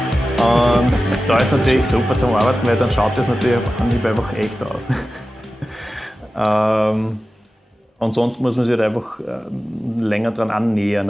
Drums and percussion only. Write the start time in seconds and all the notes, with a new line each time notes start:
0.12 kick, ride
0.38 snare, ride
0.63 ride
0.89 kick, crash
1.14 ride
1.39 snare, ride
1.64 kick, ride
1.77 kick
1.90 kick, ride
2.15 kick, ride
2.40 snare, ride
2.65 ride
2.90 kick, ride
3.15 ride
3.41 snare, ride
3.66 kick, ride
3.79 kick
3.91 kick, ride
4.17 kick, ride
4.42 snare, ride
4.68 ride
4.93 kick, crash
5.18 ride
5.43 snare, ride
5.68 kick, ride
5.81 kick
5.93 kick, ride
6.19 kick, ride
6.44 snare, ride
6.69 ride
6.95 kick, ride
7.20 ride
7.45 snare, ride
7.71 kick, ride
7.83 kick
7.96 kick, ride
8.21 kick, ride
8.46 ride
8.72 ride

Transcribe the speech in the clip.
Und da ist natürlich super zum Arbeiten, weil dann schaut das natürlich auf Anhieb einfach echt aus. ähm, und sonst muss man sich halt einfach ähm, länger dran annähern.